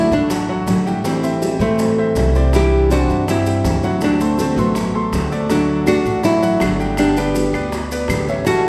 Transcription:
Already playing: steel-string acoustic guitar D3 F#3 A3 E4, grand piano A3 A4 D5, nylon-string guitar E4
0.11 upright bass A1, steel-string acoustic guitar A3 E4 F#4, nylon-string guitar D4, maracas
0.30 grand piano F#3 F#4 F#5, muted steel-string acoustic guitar stroke, high bongo, maracas
0.49 grand piano F#3 F#4 F#5
0.67 upright bass A1, steel-string acoustic guitar D3 F#3 A3 E4 F#4, high bongo, low bongo, maracas
0.86 grand piano G3 G4 G5, steel-string acoustic guitar A3 E4 F#4, maracas
1.04 steel-string acoustic guitar E3 G3 C4 E4, nylon-string guitar A3 C4, high bongo, maracas
1.23 grand piano C4 C5 E5, maracas
1.41 steel-string acoustic guitar E3 G3 C4 E4, high bongo, maracas
1.59 upright bass A2, nylon-string guitar E3 A3, steel-string acoustic guitar G3 C4 E4, grand piano C4 C5 E5, maracas
1.79 muted steel-string acoustic guitar stroke, high bongo, maracas
1.98 grand piano C4 C5 E5, high bongo
2.15 upright bass C2, steel-string acoustic guitar E3 G3 C4 E4, high bongo, low bongo, maracas
2.35 steel-string acoustic guitar G3 C4 E4, grand piano C4 C5 D5, high bongo, maracas
2.53 steel-string acoustic guitar C3 E3 G3 D4 E4, grand piano G3 G4 G5, nylon-string guitar G4, high bongo, maracas
2.90 steel-string acoustic guitar C3 E3 G3 D4 E4, grand piano C4 C5 D5, nylon-string guitar F#4, high bongo, maracas
3.09 upright bass G2, steel-string acoustic guitar G3 D4 E4, maracas
3.28 grand piano G3 G4 G5, nylon-string guitar C4 E4, muted steel-string acoustic guitar stroke, high bongo, maracas
3.46 grand piano G3 G4 G5, maracas
3.64 upright bass D2, steel-string acoustic guitar C3 E3 G3 D4 E4, high bongo, low bongo, maracas
3.83 grand piano F#3 F#4 F#5, steel-string acoustic guitar G3 D4 E4, maracas
4.01 steel-string acoustic guitar D3 A3 C4 F#4, nylon-string guitar D4, high bongo, maracas
4.20 grand piano A3 A4 C5, maracas
4.38 steel-string acoustic guitar D3 A3 C4 F#4, nylon-string guitar C4, high bongo, maracas
4.56 upright bass A1, nylon-string guitar F#3 B3, grand piano A3 A4 C6, steel-string acoustic guitar A3 C4 F#4, high bongo, maracas
4.75 muted steel-string acoustic guitar stroke, high bongo, maracas
4.95 grand piano A3 A4 C6, high bongo
5.12 upright bass D2, steel-string acoustic guitar D3 A3 C4 F#4, high bongo, low bongo, maracas
5.31 grand piano A3 A4 D5, steel-string acoustic guitar A3 C4 F#4, high bongo, maracas
5.50 steel-string acoustic guitar D3 A3 D4 F#4, grand piano F#3 F#4 F#5, nylon-string guitar D4, high bongo, maracas
5.86 steel-string acoustic guitar D3 A3 D4 F#4, grand piano A3 A4 D5, nylon-string guitar F#4, high bongo, claves, maracas
6.04 upright bass A1, steel-string acoustic guitar A3 D4 F#4, maracas
6.23 grand piano F#3 F#4 F#5, nylon-string guitar A3 E4, muted steel-string acoustic guitar stroke, high bongo, maracas
6.42 grand piano F#3 F#4 F#5, maracas
6.60 upright bass G1, steel-string acoustic guitar D3 A3 D4 F#4, nylon-string guitar D4, high bongo, low bongo, claves, maracas
6.79 grand piano G3 G4 G5, steel-string acoustic guitar A3 D4 F#4, maracas
6.97 steel-string acoustic guitar D3 G3 B3 G4, nylon-string guitar D4, high bongo, claves, maracas
7.17 grand piano B3 B4 D5, nylon-string guitar D4 G4, maracas
7.35 steel-string acoustic guitar D3 G3 B3 G4, high bongo, maracas
7.53 upright bass D2, steel-string acoustic guitar G3 B3 G4, grand piano B3 B4 D5, high bongo, claves, maracas
7.72 muted steel-string acoustic guitar stroke, high bongo, maracas
7.90 grand piano B3 B4 D5, high bongo, maracas
8.08 upright bass A1, steel-string acoustic guitar D3 G3 B3 G4, high bongo, low bongo, claves, maracas
8.26 steel-string acoustic guitar G3 B3 G4, grand piano C#4 C#5 E5, high bongo, maracas
8.45 steel-string acoustic guitar E3 G3 C#4 E4, grand piano G3 A4 A5, nylon-string guitar F#4, high bongo, maracas

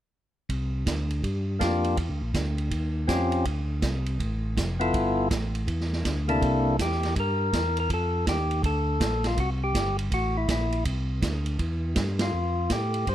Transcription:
0.49 tonewheel organ C2, kick, ride
0.86 tonewheel organ D2, kick, snare, hi-hat pedal, ride
1.10 ride
1.23 tonewheel organ G2, kick, ride
1.59 tonewheel organ F2 A#3 D4 F4 G4, kick, snare, hi-hat pedal, ride
1.84 ride
1.97 tonewheel organ E2, kick, ride
2.09 tonewheel organ D2
2.21 tonewheel organ A#1
2.34 tonewheel organ D2, kick, snare, hi-hat pedal, ride
2.58 ride
2.71 tonewheel organ D#2, kick, ride
3.08 tonewheel organ F2 C4 C#4 F4 G4, kick, snare, hi-hat pedal, ride
3.32 ride
3.45 tonewheel organ D2, kick, ride
3.82 tonewheel organ C2, kick, snare, hi-hat pedal, ride
4.06 ride
4.19 tonewheel organ A1, kick, ride
4.57 tonewheel organ F1, kick, snare, hi-hat pedal, ride
4.79 tonewheel organ B3 E4 F4 A4, ride
4.94 tonewheel organ G1, kick, ride
5.31 tonewheel organ A1, kick, snare, hi-hat pedal, ride
5.55 ride
5.67 tonewheel organ E2, kick, ride
5.81 snare
5.93 snare
6.04 tonewheel organ D2, kick, snare, hi-hat pedal, ride
6.28 tonewheel organ C3 A#3 D4 E4 A4, ride
6.42 tonewheel organ C2, kick, ride
6.79 tonewheel organ E2 G4, kick, snare, hi-hat pedal, ride
6.92 snare
7.03 snare, ride
7.16 tonewheel organ G2 A#4, kick, ride
7.53 tonewheel organ E2, kick, snare, hi-hat pedal, ride
7.77 tonewheel organ A#4, ride
7.90 tonewheel organ F2 A4, kick, ride
8.27 tonewheel organ D#2 G4, kick, snare, hi-hat pedal, ride
8.51 ride
8.63 tonewheel organ D2 A4, kick, ride
9.00 tonewheel organ A#1, kick, snare, hi-hat pedal, ride
9.24 tonewheel organ F4, snare, ride
9.37 tonewheel organ C2 F#4, kick, ride
9.64 tonewheel organ G4
9.74 tonewheel organ G1, kick, snare, hi-hat pedal, ride
9.99 ride
10.11 tonewheel organ A1 F#4, kick, ride
10.37 tonewheel organ E4
10.48 tonewheel organ A#1 E4, kick, snare, hi-hat pedal, ride
10.72 ride
10.85 tonewheel organ C2, kick, ride
11.22 tonewheel organ D2, kick, snare, hi-hat pedal, ride
11.46 ride
11.59 tonewheel organ E2, kick, ride
11.96 tonewheel organ G2, kick, snare, hi-hat pedal, ride
12.19 tonewheel organ F4, snare, ride
12.33 tonewheel organ F2
12.70 tonewheel organ A2 G4, kick, snare, hi-hat pedal, ride
12.94 ride
13.07 tonewheel organ G2 C5, kick, ride

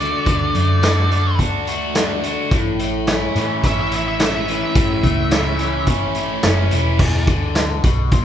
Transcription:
Already playing: picked electric bass D2, overdriven electric guitar A3 D4 F#4, lead electric guitar D5
0.00 overdriven electric guitar D3
0.26 picked electric bass D2, overdriven electric guitar D3, kick, closed hi-hat
0.55 picked electric bass F#2, overdriven electric guitar A3, closed hi-hat
0.82 overdriven electric guitar D4 F#4, snare, closed hi-hat, tambourine
1.10 overdriven electric guitar D3 D4, closed hi-hat
1.38 picked electric bass D2, overdriven electric guitar D4 F#4, kick, closed hi-hat
1.67 overdriven electric guitar A3 F#4, closed hi-hat
1.95 overdriven electric guitar D4, snare, closed hi-hat, tambourine
2.23 overdriven electric guitar D3 F#4, closed hi-hat
2.51 picked electric bass A1, overdriven electric guitar A2, kick, closed hi-hat
2.79 overdriven electric guitar A3, closed hi-hat
3.07 overdriven electric guitar C#4 E4, snare, closed hi-hat, tambourine
3.36 picked electric bass A2, overdriven electric guitar E3 C#4, snare, closed hi-hat
3.63 picked electric bass A1, overdriven electric guitar C#4 E4, lead electric guitar E5, kick, closed hi-hat
3.81 lead electric guitar E5
3.91 overdriven electric guitar A3 E4, closed hi-hat
3.96 lead electric guitar E5
4.08 lead electric guitar E5
4.20 overdriven electric guitar C#4, lead electric guitar E5, snare, closed hi-hat, tambourine
4.48 overdriven electric guitar E3 E4, closed hi-hat
4.75 picked electric bass A1, overdriven electric guitar A2, kick, closed hi-hat
5.03 picked electric bass C#2, overdriven electric guitar A3, kick, closed hi-hat
5.31 overdriven electric guitar C#4 E4, snare, closed hi-hat, tambourine
5.59 overdriven electric guitar E3 C#4, closed hi-hat
5.86 picked electric bass A1, overdriven electric guitar C#4 E4, kick, closed hi-hat
6.15 overdriven electric guitar A3 E4, closed hi-hat
6.43 picked electric bass F#1, overdriven electric guitar C#4, snare, closed hi-hat, tambourine
6.71 picked electric bass E1, overdriven electric guitar E3 E4, closed hi-hat
6.99 picked electric bass E1, overdriven electric guitar E2, kick, crash
7.27 picked electric bass D2, overdriven electric guitar D3, kick, closed hi-hat
7.55 snare, closed hi-hat, tambourine
7.84 picked electric bass B1, overdriven electric guitar B2, kick, closed hi-hat
8.11 picked electric bass A#1, overdriven electric guitar A#2, kick, closed hi-hat

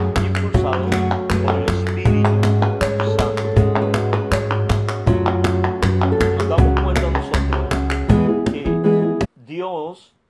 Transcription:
Already playing: nylon-string guitar F#2 A3 C#4 F#4 G#4
0.16 upright bass F#2, muted nylon-string guitar stroke, cajon slap, clap
0.35 clap
0.54 upright bass F#2, nylon-string guitar F#3 F#4, muted nylon-string guitar stroke, cajon bass
0.73 cajon slap
0.78 nylon-string guitar F#3 A3 C#4 F#4
0.82 nylon-string guitar F#3 A3 C#4 F#4
0.87 nylon-string guitar F#3 A3 C#4 F#4
0.91 nylon-string guitar C#3 F#3 A3 C#4 F#4, cajon slap, clap
1.11 nylon-string guitar A3 C#4
1.29 upright bass F#2, nylon-string guitar C#3 F#3 A3 C#4 F#4 B4, clap
1.48 nylon-string guitar A3 C#4 F#4 A4
1.68 upright bass F#2, nylon-string guitar F3, muted nylon-string guitar stroke, cajon slap, clap
1.87 nylon-string guitar F#3, clap
2.05 upright bass G#2, nylon-string guitar G#3 C#4 F#4, cajon bass
2.24 nylon-string guitar C#4 F#4 G#4
2.43 nylon-string guitar G#3 C#4 F#4, cajon slap, clap
2.62 nylon-string guitar C#4 F#4 B4, clap
2.81 upright bass G#2, nylon-string guitar C#5, muted nylon-string guitar stroke, clap
3.00 cajon slap, clap
3.07 nylon-string guitar A4
3.19 upright bass G#2, cajon slap, clap
3.37 nylon-string guitar C#4 F#4, clap
3.45 nylon-string guitar A4
3.56 upright bass G#2, nylon-string guitar G#3 C#4 F#4, cajon bass
3.74 nylon-string guitar C#4 F#4, cajon slap
3.82 nylon-string guitar B4
3.93 nylon-string guitar G#3 C#4 F#4, cajon slap, clap
4.12 nylon-string guitar C#4 F#4 B4
4.31 upright bass G#2, nylon-string guitar C#5, muted nylon-string guitar stroke, clap
4.51 nylon-string guitar F#4, clap
4.69 upright bass G#2, cajon slap, clap
4.88 nylon-string guitar C#4 F#4, clap
5.06 upright bass F#2, nylon-string guitar C#3 F#3 A3 C#4 F4, cajon bass
5.26 nylon-string guitar F#4, clap
5.44 nylon-string guitar C#4, cajon slap, clap
5.64 nylon-string guitar A3 C#4 F#4
5.82 upright bass F#2, nylon-string guitar B4, muted nylon-string guitar stroke, clap
6.01 nylon-string guitar A3 C#4 F#4, cajon slap
6.12 nylon-string guitar A4
6.20 upright bass F#2, nylon-string guitar F#3 A3 C#4 F#4, cajon slap, clap
6.39 nylon-string guitar A3 C#4 F#4 G#4, clap
6.58 upright bass C#2, nylon-string guitar C#3 F#3 G#3 C#4 F#4 G#4, cajon bass
6.77 cajon slap, clap
6.96 cajon slap, clap
7.14 nylon-string guitar C#4 F#4 G#4
7.33 upright bass C#2, muted nylon-string guitar stroke, clap
7.52 nylon-string guitar C#4 F#4 G#4
7.71 upright bass C#2, nylon-string guitar F#3 C#4 F#4 G#4, cajon slap, clap
7.89 nylon-string guitar C#4 F#4 G#4, clap
8.08 upright bass E2, nylon-string guitar E3 G#3 B3 E4 G#4, cajon bass
8.28 nylon-string guitar B3 E4 G#4
8.46 muted nylon-string guitar stroke, cajon slap
8.65 upright bass E3, nylon-string guitar B3 E4 G#4
8.84 nylon-string guitar E3 G#3 B3 E4 G#4, cajon slap
9.02 nylon-string guitar B3 E4 G#4, cajon slap
9.21 upright bass G#2, muted nylon-string guitar stroke, cajon slap

